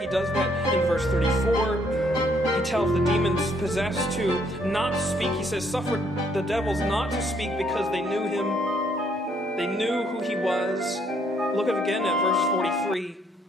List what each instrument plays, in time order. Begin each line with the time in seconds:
0.05 double bass section F1, cello section F2, clarinet D5
0.35 viola section C4, violin section G#5 C6
0.64 viola section C4, clarinet C5, violin section G#5 C6
0.95 double bass section C2, cello section C2, clarinet A#4
1.24 viola section C4, violin section G#5 C6
1.54 viola section C4, clarinet G#4, violin section G#5 C6
1.85 cello section D#2, double bass section D#2, clarinet C5
2.15 viola section C4, violin section G5 C6
2.44 viola section C4, clarinet A#4, violin section G5 C6
2.75 double bass section F1, cello section F2, clarinet F4
3.05 viola section D4, violin section D5 G#5
3.36 viola section D4, clarinet G4, violin section D5 G#5
3.66 double bass section F#1, cello section F#2, clarinet A4
3.96 viola section C4, clarinet B4, violin section D5 A5
4.27 viola section C4, clarinet A4, violin section D5 A5
4.59 double bass section F#1, cello section F#2, clarinet D5
4.91 viola section C4, violin section D5 A5
5.22 viola section C4, clarinet F#4, violin section D5 A5
5.52 double bass section G1, cello section G2, clarinet D4
5.86 viola section B3, violin section D5 G5
6.16 viola section B3, violin section D5 G5
6.49 double bass section D2, cello section D2, flute D#5
6.79 viola section B3, violin section D5 G5
7.10 viola section B3, violin section D5 G5, flute F5
7.42 bassoon C3, french horn section C4 D#4, flute G5
7.60 flute A#5
7.73 oboe D#5, flute G#5
8.05 oboe D#5, flute G5
8.36 bassoon G2, clarinet D#5, flute C6
8.67 oboe D#5
8.97 oboe D#5, flute G#5
9.27 bassoon D3, french horn section B3 F4, clarinet B4, flute G5
9.58 oboe F5
9.89 flute F5, oboe F5
10.18 bassoon D3, clarinet B4, flute D5
10.50 oboe F5
10.78 flute F5, oboe F5
10.95 flute G#5
11.07 bassoon C3, french horn section C4 D#4, clarinet D#5, flute G5
11.38 oboe D#5, flute G#5
11.68 oboe D#5, flute G5
11.98 bassoon G2, clarinet F5, flute C6
12.31 oboe D#5
12.60 oboe D#5, flute G#5
12.90 clarinet D#5, flute G5